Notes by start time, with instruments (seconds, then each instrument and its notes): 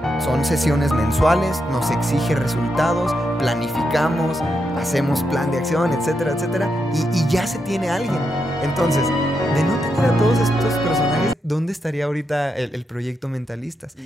0.02 cello section D#2, grand piano D#2 F#5, double bass section D#2, violin section A#3 A#4, french horn section A#3 D#4, viola section A#3
0.17 violin section D#4
0.32 violin section A#3, grand piano A#3
0.47 violin section D#4
0.62 violin section A#3, grand piano A#4
0.76 violin section D#4
0.91 violin section A#3, grand piano D#4 D#6
1.07 violin section D#4
1.20 violin section A#3, grand piano D#5 C6
1.37 violin section D#4
1.51 violin section A#3, grand piano A#4
1.66 violin section D#4
1.81 double bass section A#1, grand piano A#1 A#5, cello section A#2, violin section A#3, viola section D4, french horn section D4
1.97 violin section D4
2.11 grand piano A#3, violin section F4
2.30 violin section D4
2.44 violin section A#3, grand piano A#4
2.59 violin section D4
2.75 grand piano D4 C6, violin section F4
2.90 violin section D4
3.06 violin section A#3, grand piano D5 D6
3.23 violin section D4
3.39 violin section F4, grand piano A#4 F5
3.58 violin section D4
3.74 cello section D#2, double bass section D#2, grand piano D#2 A#5, violin section G3 A#4, french horn section G3 D#4, viola section D#4
3.92 violin section A#3
4.08 violin section D#4, grand piano D#4 A#4
4.25 violin section G4
4.40 double bass section F1, cello section F2, grand piano F2 G5, violin section A#3, french horn section A#3 D4, viola section D4
4.57 violin section D4
4.75 grand piano D4 A#4, violin section F4
4.92 violin section D4
5.09 grand piano F2 A5, violin section A3 C5, french horn section C4 F4, viola section C4
5.28 violin section C4
5.47 violin section F4, grand piano F4 C5
5.65 violin section C4
5.85 double bass section A#1, cello section A#2, grand piano A#2 A5, violin section A#3 D5, viola section A#3, french horn section D4
6.05 violin section D4
6.24 grand piano F3, violin section F4
6.42 violin section D4
6.62 cello section D3, violin section A#3, grand piano D5 A#5
6.81 violin section D4
7.00 cello section A#2, grand piano F4, violin section F4
7.19 violin section D4
7.37 cello section C3, violin section A#3, grand piano F5
7.55 violin section D4
7.72 cello section D3, violin section F4 F5, grand piano F4
7.91 violin section D4
8.07 grand piano F#1 F#2, double bass section F#1, tuba F#1, viola section A#3 D#4, violin section A#4 C#5 F#5
8.76 grand piano A#3 F#4 C#5, viola section B3, cello section D#4, violin section D#5 B5
9.10 viola section C#4
9.38 tuba G#1, double bass section G#1, grand piano A#3 F#4 C#5, cello section C#4, viola section C#4, violin section G#4 C#5 A#5
9.69 viola section A#3
9.97 grand piano A#1 A#2, tuba A#1, double bass section A#1, timpani A#2, viola section A#3 C#4, cello section D#4, violin section F#4 C#5 G#5
10.27 viola section C#4, cello section F4
10.56 grand piano A#3 F#4 C#5, violin section F#4 F#5, cello section F#4, viola section F#4
10.86 cello section D#4
11.15 tuba F#1, double bass section F#1, grand piano A#3 F#4 C#5, viola section C#4 F#4, cello section F4, violin section A#4